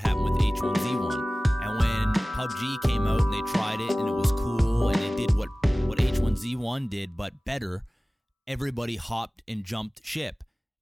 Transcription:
0.05 fingered electric bass E1, upright piano G3 B3 D4 F#4, glockenspiel B5, kick, closed hi-hat
0.40 kick, shaker
0.61 upright piano G3 B3 D4 F#4, glockenspiel D6
0.73 upright piano G3 B3 D4, glockenspiel D6, finger snap, cross-stick, snare, closed hi-hat
1.10 glockenspiel F#6, shaker
1.45 glockenspiel G6, kick, closed hi-hat
1.80 fingered electric bass G1, glockenspiel E6, kick, shaker
2.14 finger snap, cross-stick, snare, closed hi-hat
2.50 shaker
2.83 fingered electric bass G1, upright piano G3 B3 D4 G4, glockenspiel D6, kick, closed hi-hat
3.19 glockenspiel B5, kick, shaker
3.54 finger snap, cross-stick, snare, closed hi-hat
3.88 upright piano G3 B3 D4 G4, shaker
4.24 glockenspiel C#6, kick, closed hi-hat
4.59 fingered electric bass A1, kick, shaker
4.80 upright piano G3 B3 D4 G4, glockenspiel D6
4.94 finger snap, cross-stick, snare, closed hi-hat
5.29 kick, shaker
5.63 fingered electric bass E1, upright piano G3 B3 D4 F#4, glockenspiel E6, finger snap, kick, snare
5.98 fingered electric bass E1, upright piano G3 B3 D4 F#4, glockenspiel E6, finger snap, kick, snare

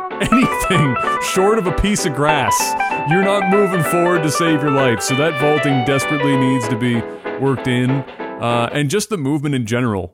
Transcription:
0.10 upright bass D2, hollow-body jazz guitar D3 A3 C4 F#4 A4, brush sweep, snare
0.32 electric slide guitar E5
0.41 upright bass B1, hollow-body jazz guitar D3 A3 C4 F#4 A4, electric slide guitar D5, snare, hi-hat pedal
0.52 electric slide guitar B4
0.60 electric slide guitar E5, snare
0.72 upright bass C2, hollow-body jazz guitar D3 A3 C4 F#4 A4, electric slide guitar D5, brush sweep, snare
0.85 electric slide guitar B4
0.96 electric slide guitar E5
1.03 upright bass D2, hollow-body jazz guitar D3 A3 C4 F#4 A4, snare, hi-hat pedal
1.07 electric slide guitar D5
1.17 electric slide guitar B4
1.23 snare
1.28 electric slide guitar E5
1.34 upright bass E2, hollow-body jazz guitar E3 B3 D4 G4, brush sweep, snare
1.65 hollow-body jazz guitar E3 B3 D4 G4, snare, hi-hat pedal
1.85 snare
1.97 upright bass B1, hollow-body jazz guitar E3 B3 D4 G4, brush sweep, snare
2.28 hollow-body jazz guitar E3 B3 D4 G4, electric slide guitar A5, snare, hi-hat pedal
2.48 electric slide guitar B5, snare
2.59 upright bass D2, hollow-body jazz guitar D3 G3 C4 D4 G4, electric slide guitar A5, brush sweep, snare
2.80 electric slide guitar G5
2.90 upright bass C2, hollow-body jazz guitar D3 G3 C4 D4 G4, electric slide guitar A5, snare, hi-hat pedal
3.10 electric slide guitar G5, snare
3.21 upright bass B1, hollow-body jazz guitar D3 G3 C4 D4 G4, electric slide guitar E5, brush sweep, snare
3.42 electric slide guitar G5
3.52 upright bass A1, hollow-body jazz guitar D3 G3 C4 D4 G4, electric slide guitar E5, snare, hi-hat pedal
3.72 electric slide guitar D5, snare
3.84 upright bass G1, hollow-body jazz guitar D3 F#3 B3 D4 G4, electric slide guitar E5, brush sweep, snare
4.06 electric slide guitar D5
4.14 hollow-body jazz guitar D3 F#3 B3 D4 G4, electric slide guitar B4, snare, hi-hat pedal
4.35 electric slide guitar D5, snare
4.45 upright bass D2, hollow-body jazz guitar D3 F#3 B3 D4 G4, electric slide guitar B4, brush sweep, snare
4.67 electric slide guitar A4
4.77 hollow-body jazz guitar D3 F#3 B3 D4 G4, electric slide guitar B4, snare, hi-hat pedal
4.97 electric slide guitar G4, snare
5.08 upright bass G1, hollow-body jazz guitar D3 F#3 B3 D4 G4, fiddle D5, brush sweep, kick, snare, crash
5.27 fiddle D5
5.39 upright bass B1, hollow-body jazz guitar D3 F#3 B3 D4 G4, snare, hi-hat pedal
5.57 fiddle E5, snare
5.68 upright bass D2, hollow-body jazz guitar D3 F#3 B3 D4 G4, fiddle F#5, brush sweep, snare
5.88 fiddle D5
6.01 upright bass F#2, hollow-body jazz guitar D3 F#3 B3 D4 G4, snare, hi-hat pedal
6.20 fiddle B4, snare
6.32 upright bass G#2, hollow-body jazz guitar D3 G#3 B3 E4 G#4, brush sweep, snare
6.62 upright bass E2, hollow-body jazz guitar D3 G#3 B3 E4 G#4, snare, hi-hat pedal
6.83 snare
6.94 upright bass F#2, hollow-body jazz guitar D3 G#3 B3 E4 G#4, brush sweep, snare
7.24 upright bass G#2, hollow-body jazz guitar D3 G#3 B3 E4 G#4, snare, hi-hat pedal
7.45 snare
7.57 upright bass A2, hollow-body jazz guitar E3 G3 C4 E4 A4, brush sweep, snare
7.88 upright bass E2, hollow-body jazz guitar E3 G3 C4 E4 A4, snare, hi-hat pedal
8.07 snare
8.19 upright bass F#2, hollow-body jazz guitar E3 G3 C4 E4 A4, brush sweep, snare
8.49 upright bass E2, hollow-body jazz guitar E3 G3 C4 E4 A4, snare, hi-hat pedal
8.69 snare

